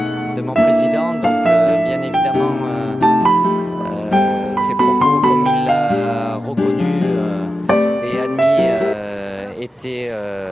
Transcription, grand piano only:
0.00 0.30 F#5 loud
0.56 1.24 E5 medium
1.24 1.46 F5 medium
1.46 2.14 E5 medium
2.14 3.04 G5 medium
3.02 3.24 A5 medium
3.25 3.86 B5 loud
4.13 4.53 G5 medium
4.57 4.78 B5 medium
4.79 5.01 B5 medium
5.01 5.21 C6 loud
5.24 5.46 B5 loud
5.46 5.68 G5 medium
5.69 6.30 F5 medium
7.69 8.31 D5 medium
8.39 8.93 E5 medium

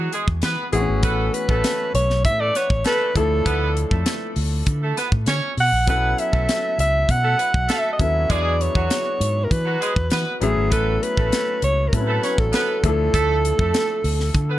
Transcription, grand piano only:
0.00 0.69 E3 medium
0.00 0.69 G#3 medium
0.00 0.69 B3 medium
0.00 0.70 D4 medium
0.00 0.70 F#4 medium
0.72 3.11 E3 medium
0.72 3.11 A3 medium
0.72 3.12 B3 medium
0.72 0.80 C4 medium
0.72 3.12 F#4 medium
0.81 3.15 C#4 medium
3.15 5.53 F3 medium
3.15 5.53 A3 medium
3.15 5.54 D4 medium
3.15 5.54 E4 medium
3.15 5.54 A4 medium
5.86 7.95 F#3 medium
5.86 7.95 B3 medium
5.86 7.95 C#4 medium
5.86 7.96 E4 medium
5.86 7.96 A4 medium
7.99 8.28 F#3 medium
7.99 8.28 B3 soft
7.99 8.30 C#4 medium
7.99 8.29 E4 medium
7.99 8.30 A4 medium
8.29 10.37 F#3 medium
8.29 10.37 B3 medium
8.29 10.38 D4 medium
8.29 10.38 E4 medium
8.29 10.38 G#4 medium
10.40 11.89 F#3 medium
10.40 11.90 A3 medium
10.40 11.89 B3 medium
10.40 11.90 C#4 medium
10.40 11.90 E4 medium
11.93 12.83 F#3 medium
11.93 12.84 B3 soft
11.93 12.00 C4 soft
11.93 12.84 E4 soft
11.93 12.84 A4 medium
12.00 12.87 C#4 medium
12.83 14.58 F3 medium
12.83 14.58 A3 medium
12.83 14.58 D4 medium
12.83 14.58 E4 medium
12.83 14.58 A4 medium

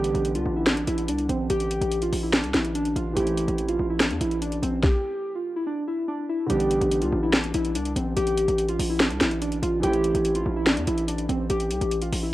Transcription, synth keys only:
0.00 0.32 G4 loud
0.35 0.52 F4 medium
0.56 0.65 E4 medium
0.67 0.84 D4 medium
0.88 1.04 E4 medium
1.09 1.25 D4 medium
1.29 1.46 C4 medium
1.50 1.99 G4 loud
2.02 2.19 F4 medium
2.23 2.31 E4 medium
2.33 2.50 D4 medium
2.54 2.71 E4 medium
2.75 2.92 D4 medium
2.96 3.12 F4 medium
3.16 3.65 G4 loud
3.68 3.85 F4 medium
3.90 3.98 E4 medium
4.00 4.17 D4 medium
4.21 4.38 E4 medium
4.42 4.58 D4 medium
4.62 4.79 C4 medium
4.83 5.32 G4 loud
5.35 5.52 F4 medium
5.56 5.65 E4 medium
5.67 5.83 D4 medium
5.88 6.04 E4 medium
6.08 6.25 D4 medium
6.29 6.46 E4 medium
6.50 6.99 G4 loud
7.02 7.19 F4 medium
7.23 7.31 E4 medium
7.33 7.50 D4 medium
7.54 7.71 E4 medium
7.75 7.92 D4 medium
7.96 8.13 C4 medium
8.16 8.65 G4 loud
8.69 8.86 F4 medium
8.90 8.98 E4 medium
9.00 9.17 D4 medium
9.21 9.38 E4 medium
9.42 9.58 D4 medium
9.62 9.79 F4 medium
9.83 10.32 G4 loud
10.35 10.52 F4 medium
10.56 10.65 E4 medium
10.67 10.83 D4 medium
10.88 11.04 E4 medium
11.08 11.25 D4 medium
11.29 11.46 C4 medium
11.50 11.99 G4 loud
12.02 12.19 F4 medium
12.23 12.31 E4 medium

